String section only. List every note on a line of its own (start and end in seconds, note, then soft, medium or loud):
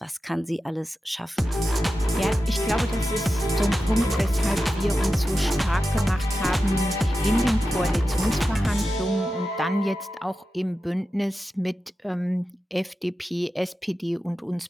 1.38 5.10 C3 medium
1.38 5.10 E3 medium
1.38 5.10 A3 medium
1.38 5.10 E4 medium
5.13 8.62 D3 medium
5.13 8.62 G3 medium
5.13 8.62 B3 medium
5.13 8.62 G4 medium
8.65 8.87 E3 medium
8.65 8.87 A3 medium
8.65 8.87 C4 medium
8.65 8.87 A4 medium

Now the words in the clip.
Was kann sie alles schaffen? Ja, ich glaube, das ist so ein Punkt, weshalb wir uns so stark gemacht haben in den Koalitionsverhandlungen und dann jetzt auch im Bündnis mit ähm, FDP, SPD und uns